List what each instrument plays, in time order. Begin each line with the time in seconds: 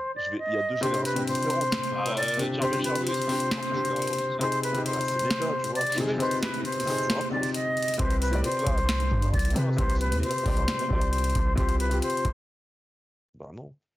Already playing: flute C5
0.16 flute D5
0.38 flute D#5
0.81 felt piano C3 C4 D4, flute C5, closed hi-hat
0.85 felt piano G4
0.94 closed hi-hat
1.05 flute B4, closed hi-hat
1.14 felt piano C3 C4 D4, closed hi-hat
1.18 felt piano G4
1.28 flute C5, closed hi-hat
1.35 closed hi-hat
1.42 closed hi-hat
1.50 closed hi-hat
1.61 closed hi-hat
1.72 snare, closed hi-hat
1.83 closed hi-hat
2.06 closed hi-hat
2.17 flute D5, closed hi-hat
2.23 closed hi-hat
2.28 closed hi-hat
2.34 felt piano C3, closed hi-hat
2.38 felt piano C4 D4 G4, closed hi-hat
2.59 felt piano C3 C4 D4, flute C5, closed hi-hat
2.64 felt piano G4
2.73 closed hi-hat
2.84 flute B4, closed hi-hat
2.95 closed hi-hat
3.07 flute C5, closed hi-hat
3.14 closed hi-hat
3.22 closed hi-hat
3.27 felt piano C3 C4 D4, open hi-hat
3.32 felt piano G4
3.40 closed hi-hat
3.51 snare, closed hi-hat
3.63 closed hi-hat
3.72 felt piano C3 C4 D4
3.76 felt piano G4
3.85 closed hi-hat
3.96 closed hi-hat
4.02 closed hi-hat
4.07 closed hi-hat
4.13 closed hi-hat
4.19 closed hi-hat
4.39 felt piano C3 C4 D#4, flute C5, closed hi-hat
4.43 felt piano G#4
4.52 closed hi-hat
4.63 flute B4, closed hi-hat
4.73 felt piano C3 C4 D#4, closed hi-hat
4.77 felt piano G4
4.86 flute C5, closed hi-hat
4.93 closed hi-hat
5.01 closed hi-hat
5.08 closed hi-hat
5.19 closed hi-hat
5.30 snare, closed hi-hat
5.42 closed hi-hat
5.64 closed hi-hat
5.75 flute D5, closed hi-hat
5.81 closed hi-hat
5.87 closed hi-hat
5.92 felt piano C3, closed hi-hat
5.97 felt piano C4 D#4 G#4, closed hi-hat
6.18 felt piano C3 C4 D#4, flute C5, closed hi-hat
6.22 felt piano B4
6.31 closed hi-hat
6.42 flute B4, snare, closed hi-hat
6.54 closed hi-hat
6.65 flute C5, closed hi-hat
6.72 closed hi-hat
6.80 closed hi-hat
6.86 felt piano C3 C4 D#4, open hi-hat
6.90 felt piano G#4
6.98 closed hi-hat
7.10 snare, closed hi-hat
7.21 closed hi-hat
7.30 felt piano C3 C4 D#4, flute D5
7.34 felt piano G4
7.43 closed hi-hat
7.54 flute D#5, closed hi-hat
7.77 closed hi-hat
7.83 closed hi-hat
7.88 closed hi-hat
7.94 closed hi-hat
7.98 808-style bass C2, felt piano C3 C4 G4, flute C5, kick, closed hi-hat
8.02 felt piano B4
8.10 closed hi-hat
8.21 flute B4, closed hi-hat
8.31 felt piano C3 C4 G4, closed hi-hat
8.35 felt piano D5
8.44 flute C5, closed hi-hat
8.52 closed hi-hat
8.59 closed hi-hat
8.67 808-style bass C2, kick, closed hi-hat
8.78 closed hi-hat
8.89 snare, closed hi-hat
9.00 closed hi-hat
9.11 808-style bass G2, kick
9.22 closed hi-hat
9.33 808-style bass C2, flute D5, kick, closed hi-hat
9.39 closed hi-hat
9.45 closed hi-hat
9.50 felt piano C3, closed hi-hat
9.55 808-style bass C3, felt piano C4 G4 B4, closed hi-hat
9.76 808-style bass C2, felt piano C3 C4 G4, flute C5, kick, closed hi-hat
9.81 felt piano B4
9.90 closed hi-hat
10.01 flute B4, closed hi-hat
10.12 808-style bass D#2, closed hi-hat
10.23 flute C5, closed hi-hat
10.31 closed hi-hat
10.38 closed hi-hat
10.43 808-style bass C2, felt piano C3 C4 G4, kick, open hi-hat
10.47 felt piano D5
10.57 closed hi-hat
10.68 snare, closed hi-hat
10.79 closed hi-hat
10.88 808-style bass C2, felt piano C3 C4 G4, kick
10.93 felt piano D5
11.01 closed hi-hat
11.13 closed hi-hat
11.18 closed hi-hat
11.24 closed hi-hat
11.30 closed hi-hat
11.35 808-style bass C2, kick, closed hi-hat
11.55 808-style bass C2, felt piano C3 C4 F4, flute C5, kick, closed hi-hat
11.60 felt piano G4
11.69 closed hi-hat
11.80 flute B4, closed hi-hat
11.89 felt piano C3 C4 F4, closed hi-hat
11.94 felt piano G4
12.02 flute C5, closed hi-hat
12.10 closed hi-hat
12.17 closed hi-hat
12.25 808-style bass C2, kick, closed hi-hat